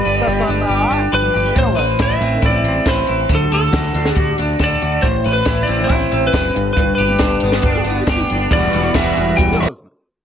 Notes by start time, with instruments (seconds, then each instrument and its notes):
Already playing: clean electric guitar G3, lead electric guitar D5
0.05 picked electric bass G1, clean electric guitar B4
0.27 picked electric bass G1, clean electric guitar G4
0.48 picked electric bass G1, clean electric guitar D4
0.69 picked electric bass G1, clean electric guitar G4
0.90 picked electric bass G1, clean electric guitar D4
1.12 picked electric bass G1, clean electric guitar B4, lead electric guitar B4
1.34 picked electric bass G1, clean electric guitar G4
1.55 picked electric bass A1, clean electric guitar A2, lead electric guitar C5, kick, closed hi-hat
1.76 picked electric bass A1, clean electric guitar B4, closed hi-hat
1.99 picked electric bass A1, clean electric guitar E4, lead electric guitar E5, kick, snare, closed hi-hat
2.20 picked electric bass A1, clean electric guitar C4, closed hi-hat
2.42 picked electric bass A1, clean electric guitar E4, lead electric guitar D5, kick, closed hi-hat
2.62 picked electric bass A1, clean electric guitar C4, closed hi-hat
2.86 picked electric bass A1, clean electric guitar B4, lead electric guitar C5, kick, snare, closed hi-hat
3.07 picked electric bass A1, clean electric guitar E4, closed hi-hat
3.29 picked electric bass D2, clean electric guitar D3, kick, closed hi-hat
3.35 lead electric guitar A4
3.52 picked electric bass D2, clean electric guitar A4, lead electric guitar A4, closed hi-hat
3.73 picked electric bass D2, clean electric guitar F#4, kick, snare, closed hi-hat
3.94 picked electric bass D2, clean electric guitar D4, closed hi-hat
4.05 snare
4.13 picked electric bass D2, lead electric guitar G4, kick, closed hi-hat
4.17 clean electric guitar F#4
4.38 picked electric bass D2, clean electric guitar D4, closed hi-hat
4.59 picked electric bass D2, clean electric guitar A4, kick, snare, closed hi-hat
4.64 lead electric guitar D5
4.81 picked electric bass D2, clean electric guitar F#4, closed hi-hat
5.02 picked electric bass A1, clean electric guitar A2, lead electric guitar C5, kick, closed hi-hat
5.24 picked electric bass A1, clean electric guitar B4, closed hi-hat
5.33 lead electric guitar B4
5.45 picked electric bass A1, clean electric guitar E4, kick, snare, closed hi-hat
5.63 lead electric guitar D5
5.68 picked electric bass A1, clean electric guitar C4, closed hi-hat
5.84 lead electric guitar C5
5.89 picked electric bass A1, clean electric guitar E4, kick, closed hi-hat
6.11 picked electric bass A1, clean electric guitar C4, closed hi-hat
6.27 lead electric guitar B4
6.33 picked electric bass F#1, clean electric guitar B4, kick, snare, closed hi-hat
6.54 picked electric bass G1, clean electric guitar G2, closed hi-hat
6.73 picked electric bass G1, clean electric guitar G2, lead electric guitar B4, kick
6.77 closed hi-hat
6.95 clean electric guitar G4, lead electric guitar B4, closed hi-hat
7.00 picked electric bass G1
7.19 picked electric bass G1, clean electric guitar D4, kick, snare, closed hi-hat
7.40 picked electric bass G1, clean electric guitar B3, closed hi-hat
7.52 snare
7.62 picked electric bass G1, clean electric guitar D4, kick, closed hi-hat
7.84 picked electric bass G1, clean electric guitar B3, closed hi-hat
8.07 picked electric bass G1, clean electric guitar G4, kick, snare, closed hi-hat
8.30 picked electric bass G1, clean electric guitar D4, closed hi-hat
8.51 picked electric bass E1, clean electric guitar E3 G3, lead electric guitar D5, kick, closed hi-hat
8.55 clean electric guitar B3 F#4
8.73 picked electric bass E1, clean electric guitar B3 F#4, closed hi-hat
8.77 clean electric guitar G3
8.94 picked electric bass E1, clean electric guitar E3 G3 B3, lead electric guitar E5, kick, snare, closed hi-hat
8.98 clean electric guitar F#4
9.17 picked electric bass E1, closed hi-hat
9.37 picked electric bass E1, lead electric guitar G5, kick, closed hi-hat
9.52 snare
9.60 picked electric bass E1, clean electric guitar G3 B3 F#4, lead electric guitar E5, closed hi-hat